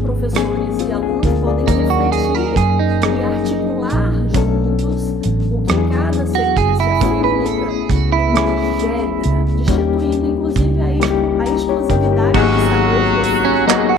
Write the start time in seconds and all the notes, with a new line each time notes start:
Already playing: G#1 F3 A#3 C4 D4 G#4
0.33 F3 A#3 C4 D4, cross-stick, closed hi-hat
0.38 G#4
0.79 C4 F4, closed hi-hat
1.03 D4 G#4
1.23 D2 F4 A#4, kick, closed hi-hat
1.47 G#4 D5
1.67 D#2 E3 A#3 C#4 D#4, kick, closed hi-hat
1.71 F#3 A#4
1.90 F#4
2.12 G#4, closed hi-hat
2.35 A#4
2.56 F#2 G#4, kick, closed hi-hat
2.79 D#4
3.01 F3 A#3 C#4 D#4, cross-stick, closed hi-hat
3.05 F#3 G#4
3.46 closed hi-hat
3.90 A#1, closed hi-hat
4.34 B1 F#3 B3 C#4 D4, kick, closed hi-hat
4.38 A4
4.79 closed hi-hat
5.23 A1, closed hi-hat
5.67 E2 F#3 B3 D4 E4 G4, cross-stick, closed hi-hat
5.78 G#4
6.13 closed hi-hat
6.35 F#4
6.57 F#1 G#4, kick, closed hi-hat
6.80 E4
7.01 A1 A3 B3 C#4 E4, kick, closed hi-hat
7.05 F#4
7.11 G#4
7.24 B4
7.46 A4, closed hi-hat
7.68 G#4
7.89 C#2 F#4, kick, closed hi-hat
8.12 E4
8.34 A3 B3 C#4 E4, cross-stick, closed hi-hat
8.38 G#4
8.79 closed hi-hat
9.24 C#2, closed hi-hat
9.67 D#2 G3 A#3 C#4 D#4, kick, closed hi-hat
9.71 F#4
9.78 G4
10.12 closed hi-hat
10.56 C#2, kick, closed hi-hat
11.00 G3 A#3 C#4 D#4, cross-stick, closed hi-hat
11.04 E4
11.10 G4
11.46 A#5, closed hi-hat
11.69 G4 C#5
11.90 G1 D#4 A#4 G5, kick, closed hi-hat
12.13 C#4 G4
12.33 G#1 F#3 A#3 B3 D#4 F#4, kick, crash
12.37 G#4
13.24 closed hi-hat
13.45 C#4
13.67 F#3 A#3 B3 D#4 F#4, clap, closed hi-hat
13.78 G#4
13.89 F#4